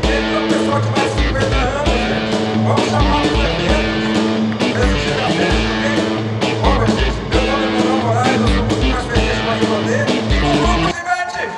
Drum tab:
CC |x---x---x---x---|x---x---x---x---|x---x---x-------|x---x---x---x---|
SD |o---o---o---o---|o---o---o---o---|o---o---o---o-oo|o---o---o---o---|
BD |o---------o--o--|o---------o--o--|o---------o-----|o---------o--o--|

CC |x---x---x---x---|x---x---x---x---|
SD |o---o---o---o---|o---o---o---o---|
BD |o---------o--o--|o---------o--o--|